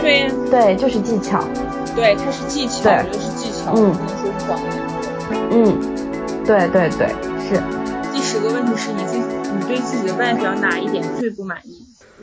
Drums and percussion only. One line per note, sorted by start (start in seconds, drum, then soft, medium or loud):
0.15 shaker soft
0.29 shaker soft
0.46 shaker soft
0.61 shaker medium
0.78 shaker soft
0.92 shaker soft
1.09 shaker soft
1.24 shaker medium
1.41 shaker soft
1.55 shaker soft
1.72 shaker soft
1.86 shaker medium
2.04 shaker soft
2.18 shaker soft
2.36 shaker soft
2.50 shaker medium
2.67 shaker soft
2.81 shaker soft
2.99 shaker soft
3.13 shaker medium
3.30 shaker soft
3.45 shaker soft
3.62 shaker soft
3.76 shaker medium
3.94 shaker soft
4.08 shaker soft
4.25 shaker soft
4.39 shaker medium
4.57 shaker soft
4.71 shaker soft
4.89 shaker soft
5.03 shaker medium
5.20 shaker soft
5.34 shaker soft
5.51 shaker soft
5.66 shaker medium
5.83 shaker soft
5.97 shaker soft
6.14 shaker soft
6.28 shaker medium
6.45 shaker soft
6.60 shaker soft
6.77 shaker soft
6.91 shaker medium
7.09 shaker soft
7.23 shaker soft
7.40 shaker soft
7.55 shaker medium
7.72 shaker soft
7.86 shaker soft
8.04 shaker soft
8.18 shaker medium
8.35 shaker soft
8.49 shaker soft
8.67 shaker soft
8.81 shaker medium
8.98 shaker soft
9.13 shaker soft
9.30 shaker soft
9.44 shaker medium
9.62 shaker soft
9.76 shaker soft
9.93 shaker soft
10.08 shaker medium
10.25 shaker soft
10.40 shaker soft
10.57 shaker soft
10.71 shaker medium
10.88 shaker soft
11.03 shaker soft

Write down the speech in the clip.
对呀。对，就是技巧。对，它是技巧，我觉得是技巧，不能说是谎言。对。嗯，对对对，是。第十个问题是你最你对自己的外表哪一点最不满意？